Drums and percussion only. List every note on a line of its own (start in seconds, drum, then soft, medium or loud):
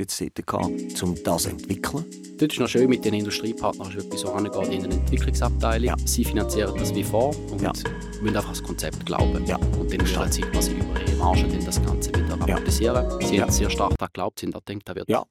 0.63 shaker medium
0.78 shaker soft
0.90 shaker medium
1.05 shaker soft
1.16 shaker medium
1.32 shaker soft
1.43 shaker medium
1.59 shaker soft
1.70 shaker medium
1.85 shaker medium
1.97 shaker medium
2.12 shaker medium
2.24 shaker medium
2.39 shaker soft
2.50 shaker medium
2.66 shaker medium
2.77 shaker medium
2.93 shaker soft
3.04 shaker medium
3.20 shaker soft
3.31 shaker medium
3.46 shaker medium
3.58 shaker medium
3.73 shaker soft
3.84 shaker medium
4.00 shaker medium
4.11 shaker medium
4.26 shaker medium
4.38 shaker medium
4.53 shaker soft
4.64 shaker medium
4.80 shaker medium
4.91 low conga medium
4.91 shaker medium
5.06 high conga medium
5.06 shaker soft
5.18 high conga soft
5.18 shaker medium
5.34 shaker soft
5.44 low conga medium
5.44 shaker medium
5.60 shaker medium
5.71 high conga medium
5.71 low conga medium
5.71 shaker medium
5.87 shaker medium
5.98 shaker medium
6.14 shaker medium
6.25 high conga medium
6.25 shaker medium
6.40 shaker medium
6.52 shaker medium
6.67 shaker soft
6.78 high conga medium
6.78 low conga medium
6.78 shaker medium
6.94 shaker medium
7.05 low conga medium
7.05 shaker medium
7.20 high conga medium
7.20 shaker soft
7.32 high conga medium
7.32 shaker medium
7.48 shaker soft
7.59 low conga medium
7.59 shaker medium
7.74 shaker medium
7.85 cross-stick medium
7.85 high conga medium
7.85 low conga medium
7.85 shaker medium
8.01 shaker soft
8.13 shaker medium
8.28 cross-stick medium
8.28 shaker medium
8.39 high conga medium
8.39 shaker medium
8.54 shaker medium
8.67 shaker medium
8.81 shaker soft
8.93 high conga medium
8.93 low conga medium
8.93 shaker medium
9.08 shaker medium
9.19 kick loud
9.19 low conga medium
9.19 shaker medium
9.35 high conga medium
9.35 shaker soft
9.46 shaker medium
9.62 mid tom loud
9.62 shaker medium
9.73 kick loud
9.73 low conga medium
9.73 shaker medium
9.89 shaker medium
10.00 cross-stick loud
10.00 high conga medium
10.00 low conga medium
10.00 shaker medium
10.15 shaker medium
10.27 kick loud
10.27 shaker medium
10.42 cross-stick medium
10.42 shaker medium
10.54 high conga medium
10.54 shaker medium
10.69 shaker medium
10.81 kick medium
10.81 shaker medium
10.96 cross-stick medium
10.96 shaker soft
11.07 open hi-hat medium
11.07 high conga medium
11.07 low conga medium
11.07 shaker medium
11.22 shaker medium
11.34 kick loud
11.34 low conga medium
11.34 shaker medium
11.49 high conga medium
11.49 shaker soft
11.61 shaker loud
11.76 mid tom loud
11.76 shaker medium
11.87 kick loud
11.87 low conga medium
11.87 shaker medium
12.03 shaker medium
12.14 cross-stick loud
12.14 high conga medium
12.14 low conga medium
12.14 shaker medium
12.30 shaker medium
12.41 kick loud
12.41 shaker medium
12.56 cross-stick medium
12.56 shaker medium
12.68 high conga medium
12.68 shaker medium
12.83 shaker medium
12.95 kick loud
12.95 shaker medium
13.10 shaker soft
13.21 open hi-hat medium
13.21 high conga medium
13.21 low conga medium
13.21 shaker medium
13.37 shaker medium
13.48 kick loud
13.48 low conga medium
13.48 shaker medium
13.64 high conga medium
13.64 shaker soft
13.75 shaker medium
13.91 mid tom medium
13.91 shaker medium